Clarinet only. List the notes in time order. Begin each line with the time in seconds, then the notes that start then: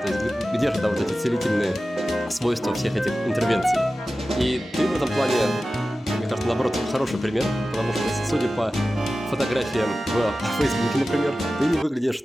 0.00 D#5
0.11 C5
0.31 D5
0.44 E5
0.77 C5
0.98 A4
1.10 A#4
1.32 B4
1.44 C5
1.66 C#5
1.78 D#5
2.97 C5
3.10 C#5
3.30 D#5
3.42 F5
3.63 F#5
3.76 E5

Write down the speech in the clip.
То есть где же, да, вот эти целительные свойства всех этих интервенций. И ты в этом плане, мне кажется, наоборот, хороший пример, потому что, судя по фотографиям в Фейсбуке, например, ты не выглядишь